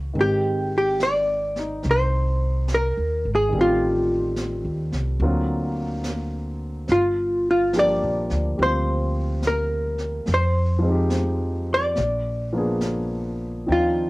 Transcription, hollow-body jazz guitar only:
0.21 0.76 G4 medium
0.78 1.03 G4 medium
1.03 1.82 D5 loud
1.91 2.74 C5 medium
2.74 3.30 A#4 medium
3.35 3.59 G#4 medium
3.61 6.05 F4 medium
6.92 7.49 F4 medium
7.51 7.77 F4 medium
7.79 8.62 D5 loud
8.63 9.47 C5 medium
9.47 10.31 A#4 medium
10.34 11.11 C5 medium
11.74 13.38 D5 loud
13.72 14.10 F4 medium

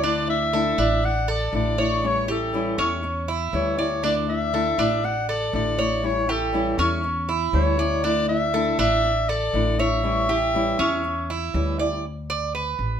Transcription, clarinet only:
0.04 0.29 D5 loud
0.30 1.06 E5 loud
1.05 1.29 F#5 loud
1.30 1.53 D5 loud
1.56 2.08 D5 loud
2.06 2.30 C#5 loud
2.31 3.01 A4 medium
3.55 4.01 C#5 medium
4.05 4.16 D5 loud
4.29 5.06 E5 loud
5.05 5.29 F#5 loud
5.29 5.52 D5 medium
5.55 6.07 D5 loud
6.05 6.31 C#5 loud
6.30 7.04 A4 medium
7.55 8.06 C#5 medium
8.04 8.28 D5 loud
8.29 8.75 E5 loud
8.80 9.30 E5 loud
9.29 9.81 D5 loud
9.80 11.55 E5 loud

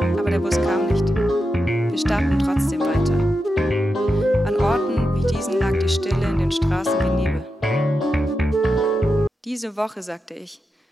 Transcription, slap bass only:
0.01 0.12 F2 medium
0.27 0.37 F2 medium
0.52 0.62 D2 medium
0.90 1.11 G#1 medium
1.16 1.26 A#1 medium
1.54 1.64 F2 medium
1.67 1.88 A#2 loud
2.05 2.15 A#1 medium
2.18 2.28 D#2 loud
2.31 2.41 C2 medium
2.56 2.66 C#2 medium
2.94 3.19 G1 medium
3.19 3.29 G#1 medium
3.57 3.68 D#2 medium
3.70 3.91 G#2 loud
4.08 4.18 G#1 medium
4.34 4.44 G#1 medium
4.59 4.69 F1 medium
4.97 5.22 F1 medium
5.22 5.33 E1 medium
5.60 5.71 B1 medium
5.73 5.94 E2 medium
6.11 6.21 E1 medium
6.23 6.34 A1 loud
6.36 6.46 F#1 medium
6.61 6.72 G1 medium
7.00 7.21 B1 medium
7.25 7.36 D2 medium
7.63 7.76 A2 medium
7.76 7.97 D3 loud
8.13 8.24 D2 medium
8.39 8.50 D2 medium
8.64 8.75 B1 medium
9.02 9.23 G#1 medium

